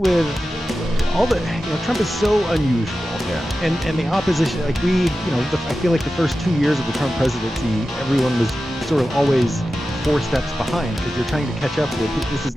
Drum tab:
CC |x---x---x---x---|x---x---x---x---|x---x---x---x---|x---x-----------|
SD |----o-------o---|----o-------o---|----o-------o---|----o---oo------|
T1 |----------------|----------------|----------------|-----------o----|
T2 |----------------|----------------|----------------|------------o---|
FT |----------------|----------------|----------------|--------------oo|
BD |o-o---o-o-----o-|o-----o-o-----o-|o-----o-o-----o-|o-----o---------|

CC |x---x---x---x---|
SD |----o-------o---|
T1 |----------------|
T2 |----------------|
FT |----------------|
BD |o-o---o-o-----o-|